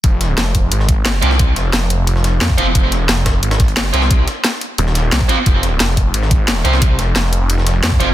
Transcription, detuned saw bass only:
X:1
M:4/4
L:1/8
Q:1/4=177
K:Fm
V:1 name="Detuned saw bass" clef=bass
F,,,2 F,,,2 A,,,3 C,,- | C,, F,,,4- F,,, F,, F,,, | F,,,2 F,,,2 A,,,3 C,,- | C,, z3 E,,,2 C,, z |
F,,,2 F,,,2 A,,,3 C,,- | C,, F,,,4- F,,, F,, F,,, |]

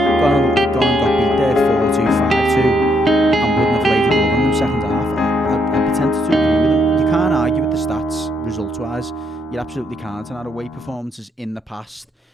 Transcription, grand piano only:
X:1
M:4/4
L:1/8
Q:1/4=109
K:Eb
V:1 name="Grand piano"
[A,_DFG] [A,DFA] [A,DFG] [A,DFG] [A,DFG] [A,DFA] [A,DFA] [A,DFA] | [A,CEA] [A,CEA] [A,CEA] [A,CEA] [A,CEA] [A,CEA] [A,CEA] [A,CEA] | [A,CEA] [A,CEA] [A,CEA] [A,CEA] [A,CEA] [A,CEA] [A,CEA] [A,CEA] | [G,B,EG]8- |
[G,B,EG]8 |]
V:2 name="Grand piano" clef=bass
[E,,E,]8 | [E,,E,]8 | [E,,E,]8 | E,,8- |
E,,8 |]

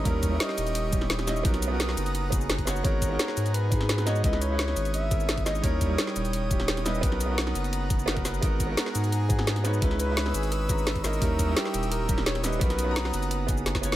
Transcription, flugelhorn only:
X:1
M:4/4
L:1/8
Q:1/4=172
K:G#m
V:1 name="Flugelhorn"
A2 d4 z2 | z8 | c4 B3 d | d c3 e3 d |
c3 c4 B- | B3 z4 z | z2 F2 G3 B- | B B2 G B3 A- |
A2 =G2 A2 c B- | B6 z2 |]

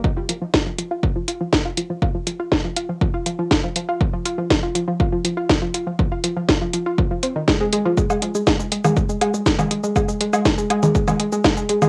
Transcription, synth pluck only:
X:1
M:4/4
L:1/16
Q:1/4=121
K:Fm
V:1 name="Synth pluck" clef=bass
F, F F, F, F F, F, F F, F, F F, F, F F, F, | F F, F, F F, F, F F, F, F F, F, F F, F, F | F, F, F F, F, F F, F, F F, F, F F, F, F F, | F, F F, F, F F, F, F F, F, C E, A, A, A, F, |
A, A, A, A, A, A, A, A, A, A, A, A, A, A, A, A, | A, A, A, A, A, A, A, A, A, A, A, A, A, A, A, A, |]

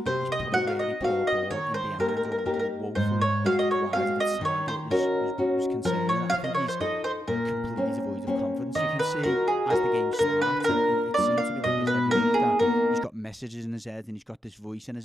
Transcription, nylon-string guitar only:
X:1
M:3/4
L:1/8
Q:1/4=125
K:Bbm
V:1 name="Nylon-string guitar"
C,2 [CEG]2 [CEG]2 | E,2 [B,E=G]2 [B,EG]2 | A,,2 [A,CG]2 [A,CG]2 | E,2 [DEG]2 [DEG]2 |
F,2 F,2 [EF=A]2 | B,,2 [B,CD]2 [B,CD]2 | [K:Ebm] E,2 [EFG]2 [EFG]2 | =D,2 [B,=DF]2 [B,DF]2 |
=B,,2 [^A,=B,^D]2 [A,B,D]2 |]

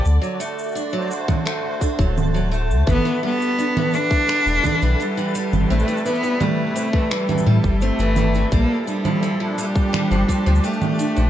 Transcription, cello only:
X:1
M:4/4
L:1/8
Q:1/4=85
K:G
V:1 name="Cello"
z8 | B, B,2 D3 G,2 | A, B, A,2 G, G, A,2 | _B, G,2 G,3 A,2 |]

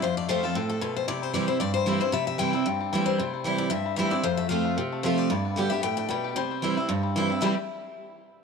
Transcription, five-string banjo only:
X:1
M:4/4
L:1/8
Q:"Swing" 1/4=228
K:C
V:1 name="Five-string banjo"
F A, G F C A, F C | E G, G E C G, E C | G,2 E G, C G, E G, | E G, G E C G, E C |
F A, G F C A, F C | G, B, G B, G D G, G | G, C E G, C G, E G, | [G,CEG] z6 z |]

